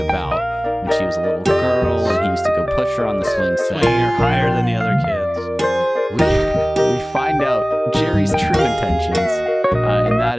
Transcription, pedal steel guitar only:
0.09 G5
0.32 F5
0.91 D#5
1.51 D#5
2.10 F5
2.45 D#5
2.68 D5
3.27 C5
3.87 G#5
4.23 G5
4.68 F5
4.81 F5
5.04 D5
5.64 C5
6.21 D#5
7.16 G5
7.40 D#5
8.34 G5
8.59 F5
9.18 D#5
9.64 C#5
9.75 D#5
10.11 F5

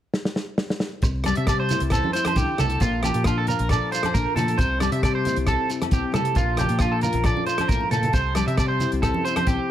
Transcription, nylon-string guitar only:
1.04 muted nylon-string guitar stroke
1.26 G3
1.48 C4
1.71 E4
1.93 C5
2.15 E4
2.37 D3
2.58 C3
2.82 A#2
3.04 F3
3.27 D4
3.49 F4
3.71 A4
3.94 F4
4.16 D4
4.37 F3
4.59 C3
4.80 G3
5.04 C4
5.26 E4
5.47 muted nylon-string guitar stroke
5.70 E4
5.92 C4
6.12 G3
6.35 A#2
6.56 F3
6.79 D4
7.03 F4
7.25 A4
7.46 F4
7.68 A2
7.90 A#2
8.13 C3
8.35 G3
8.59 C4
8.81 E4
9.04 C5
9.27 E4
9.48 C4

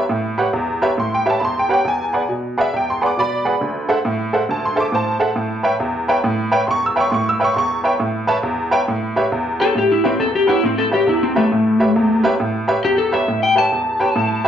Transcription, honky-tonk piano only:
0.09 A2
0.38 G4 B4 C#5 F#5
0.53 E2
0.82 G4 B4 C#5 E5
0.98 A2 C6
1.14 G5
1.26 G4 B4 C#5 E5
1.30 A5
1.40 E2 B5
1.45 C6
1.59 G5
1.69 G4 B4 C#5 F#5
1.73 G5
1.85 E2 G#5
2.13 G#4 B4 D5 F#5
2.29 B2
2.58 G#4 B4 D5 E5 F#5
2.73 E2 G5
2.90 C6
3.01 G#4 B4 D5 F#5
3.06 D6
3.17 B2 D5 B5
3.45 G#4 B4 D5 F#5
3.61 D2
3.89 A4 C5 E5 F#5
4.05 A2
4.33 A4 C5 E5 F#5
4.49 D2 A5
4.65 C6
4.76 A4 C5 E5 A5
4.80 D6
4.92 A2 C5 A5
5.20 A4 C5 E5 F#5
5.36 A2
5.63 B4 C#5 E5 G5
5.80 E2
6.08 B4 C#5 E5 G5
6.24 A2
6.52 B4 C#5 E5 G5
6.67 E2 C6 C#6
6.86 E6
6.96 B4 C#5 E5 G5
7.00 C#6
7.10 A2 C6
7.14 C#6
7.29 E6
7.40 B4 C#5 E5 G5
7.44 C#6
7.53 E2 C6
7.58 C#6
7.84 B4 C#5 E5 G5
8.00 A2
8.27 B4 C#5 E5 A5
8.43 E2
8.71 B4 C#5 E5 G5
8.88 A2
9.16 G4 B4 C#5 E5
9.32 E2
9.60 G4 B4 C#5 G5
9.75 A2
10.04 G4 B4 C#5 E5
10.19 E2
10.47 G4 B4 C#5 F#5
10.63 A2
10.91 G4 B4 C#5 E5
11.07 E2
11.35 G4 B4 C#5 E5
11.52 A2
11.80 G4 B4 C#5 E5
11.96 E2
12.24 G4 B4 C#5 E5
12.40 A2
12.68 G4 B4 C#5 E5
12.84 E2
13.12 G4 B4 C#5 E5
13.28 A2
13.55 G4 B4 C#5 E5
13.72 E2
14.00 G4 B4 C#5 G5
14.16 A2

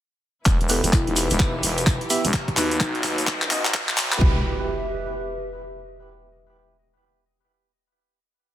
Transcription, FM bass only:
0.46 E1
0.61 E1
0.84 E1
1.07 E1
1.31 E1
1.63 E1
2.25 E1
2.57 D#2
2.80 B1
3.04 D#2
3.51 A1
3.89 B1
4.21 E1

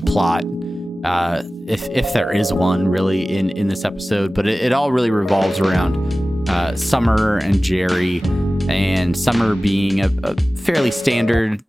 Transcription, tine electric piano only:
0.00 F3 A#3 C#4
0.05 D#4 G#4
1.82 G#4 C#5
2.04 C5 F5
2.18 A#4 D#5
2.40 G#4 C#5
2.50 F#3 A#3 C#4
2.55 F4 G#4
5.03 F4 A#4
5.25 A#4 D#5
5.39 G#4 C#5
5.62 F4 A#4
5.72 F3 A#3 C#4
5.76 D#4 G#4
8.22 F#3 A3 C#4
8.27 A#3 F4 G#4
10.76 G#4 C#5
11.12 A#4 D#5
11.34 C5 F5

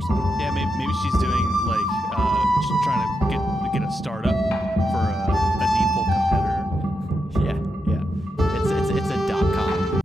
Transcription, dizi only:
0.02 B5
0.09 A5
0.86 D6
1.89 A5
2.12 D6
2.16 B5
2.68 B5
2.93 A5
3.20 G5
4.26 E5
4.79 G5
5.32 A5
5.58 A5
6.09 G5
8.38 A4
8.66 G4
8.92 G4
9.43 A4
9.93 G4

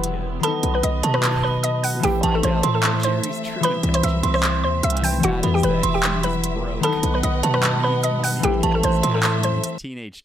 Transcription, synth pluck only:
Already playing: B4 B5
0.43 A4 A5
0.74 B4 B5
0.83 D#5 D#6
1.14 B4 B5
1.43 B4 B5
1.63 D#5 D#6
1.83 F#5 F#6
2.04 G4 G5
2.34 A4 A5
2.44 C5 C6
2.74 A4 A5
3.04 C5 C6
3.64 B4 B5
3.94 C5 C6
4.03 E5 E6
4.34 C5 C6
4.64 C5 C6
4.83 E5 E6
5.03 G5 G6
5.24 F#4 F#5
5.54 G4 G5
5.63 B4 B5
5.94 G4 G5
6.23 B4 B5
6.83 A4 A5
7.14 B4 B5
7.23 D#5 D#6
7.54 B4 B5
7.83 B4 B5
8.03 D#5 D#6
8.23 F#5 F#6
8.44 G4 G5
8.74 A4 A5
8.84 C5 C6
9.14 A4 A5
9.44 C5 C6

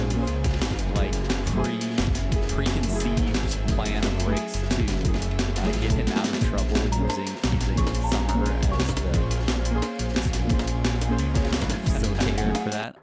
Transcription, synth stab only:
Already playing: A#3 C#4 G#4 C5
0.16 A#3 C#4
0.20 G#4 C5
0.92 F#3 A3
0.97 E4 G#4
1.53 F#3 A3
1.57 E4 G#4
2.29 F#3 A3
2.33 E4 G#4
2.89 F#3 A3
2.93 E4 G#4
3.65 F#3 A3
3.69 E4 G#4
4.25 F#3 A3
4.30 E4 G#4
5.02 F#3 A3
5.06 E4 G#4
5.63 F#3 A3 E4 G#4
5.88 F#3 A3 E4 A4
6.14 F#3 A3 E4 F#4
6.38 A#3 C#4
6.42 G#4 C5
6.98 A#3 C#4
7.02 G#4 C5
7.74 A#3 C#4
7.79 G#4 C5
8.34 A#3 C#4
8.39 G#4 C5
9.11 A#3 C#4
9.15 G#4 C5
9.71 A#3 C#4
9.75 G#4 C5
10.47 A#3 C#4
10.51 G#4 C5
11.09 A#3 C#4 G#4 C5
11.34 A#3 C#4 G#4 C#5
11.60 F#3 A3 E4 F#4
11.83 F#3 A3
11.88 E4 G#4
12.44 F#3 A3
12.48 E4 G#4

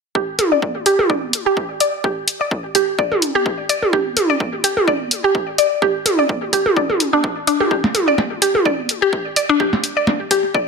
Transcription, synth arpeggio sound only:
0.15 G4
0.52 D5
0.86 G4
1.10 D5
1.46 G4
1.80 D5
2.04 G4
2.41 D5
2.75 G4
2.99 D5
3.35 G4
3.69 D5
3.93 G4
4.30 D5
4.64 G4
4.88 D5
5.24 G4
5.58 D5
5.82 G4
6.19 D5
6.53 G4
6.77 D5
7.13 D4
7.47 D4
7.60 G4
7.71 G4
8.08 D5
8.42 G4
8.65 D5
9.02 G4
9.36 D5
9.49 D4
9.60 G4
9.97 D5
10.31 G4
10.54 D5

